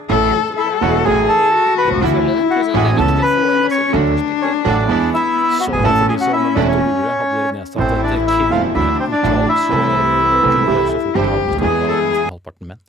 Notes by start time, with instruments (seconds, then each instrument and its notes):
0.09 upright bass A1, grand piano A1 A2 E3 A3 C#4 A4, string section A3 C#4 E4, cello A4
0.57 bandoneon E4 E5, cello A4
0.81 grand piano E1 E2 E3 A3 C#4 A4, upright bass E1, string section A3 C#4 E4, bandoneon F#4 F#5
1.05 grand piano A1 A2 F#3 A3 C#4 A4, upright bass A1, string section A3 C#4 F#4, cello G#4, bandoneon G#4 G#5
1.29 bandoneon A4 A5
1.55 cello F#4
1.78 bandoneon B4 B5
1.84 grand piano B1, upright bass B1
1.90 grand piano C2, upright bass C2
1.96 upright bass C#2, grand piano C#2
2.02 grand piano D2 D3 E3 A3 D4 F#4, upright bass D2, string section D4 E4 F#4, cello E4
2.50 bandoneon F#4 F#5
2.74 grand piano A1 A2 E3 A3 D4 F#4, upright bass A1, string section D4 E4 F#4, bandoneon G#4 G#5
2.92 cello C4
2.97 grand piano C#2 C#3 E3 B3 C#4 A4, upright bass C#2, string section B3 C#4 A4, cello C#4, bandoneon A4 A5
3.22 bandoneon B4 B5
3.71 bandoneon C#5 C#6
3.92 grand piano D2 D3 F#3 A3 D4 A4, upright bass D2, string section A3 D4 F#4, cello D4
4.42 bandoneon C#4 C#5
4.64 grand piano A1 A2 F#3 A3 D4 A4, upright bass A1, string section A3 D4 F#4, bandoneon D4 D5
4.88 grand piano E2 E3 B3 D4 G#4, upright bass E2, string section G#3 D4 E4, cello B3
5.14 bandoneon E4 E5
5.60 bandoneon F#4 F#5
5.66 grand piano F#1, upright bass F#1
5.72 grand piano G1, upright bass G1, bandoneon G#4 G#5
5.78 grand piano G#1, upright bass G#1
5.83 grand piano A1 A2 E3 A3 C#4 A4, upright bass A1, string section A3 C#4 E4, cello C#4, bandoneon A4 A5
6.09 bandoneon G#4 G#5
6.21 bandoneon F#4 F#5
6.33 bandoneon E4 E5
6.55 grand piano E1 E2 E3 A3 C#4 A4, upright bass E1, string section A3 C#4 E4, bandoneon D4 D5
6.68 bandoneon C#4 C#5
7.76 grand piano A1 A2 E3 A3 C4 A4, upright bass A1, string section A3 C4 E4, bandoneon C4 C5, cello E4
8.03 bandoneon D4 D5
8.27 bandoneon E4 E5
8.50 grand piano E1 E2 E3 A3 C4 A4, upright bass E1, string section A3 C4 E4, bandoneon F4 F5
8.74 grand piano D2 D3 E3 A3 D4 F#4, upright bass D2, string section F#3 D4 E4, cello D4, bandoneon E4 E5
9.00 bandoneon C4 C5
9.11 bandoneon D4 D5
9.23 grand piano A1 A2 E3 A3 D4 F#4, upright bass A1, string section F#3 D4 E4
9.49 bandoneon E4 E5
9.69 grand piano C2 C3 E3 C4 B4, upright bass C2, string section A3 C4, cello C4
9.73 grand piano A4
9.96 vibraphone G4
10.20 vibraphone A4
10.31 vibraphone B4
10.42 grand piano C2 C3 E3 B3 C4 A4, upright bass C2, string section A3 B3 C4, vibraphone A4
10.66 grand piano C2 C3 E3 G3 C4 G4, upright bass C2, string section G3 C4 E4, cello E4, vibraphone G4
10.78 vibraphone A4
10.91 vibraphone G4
11.15 grand piano G1 G2 E3 G3 C4 G4, upright bass G1, string section G3 C4 E4, cello G4, vibraphone C5
11.45 upright bass C#2, grand piano C#2
11.51 upright bass D2, grand piano D2
11.57 upright bass D#2, grand piano D#2
11.62 upright bass E2, grand piano E2 E3 G#3 B3 G#4, string section G#3 B3 E4, cello G#4, bandoneon G#4 G#5
11.88 bandoneon A4 A5
12.12 bandoneon G#4 G#5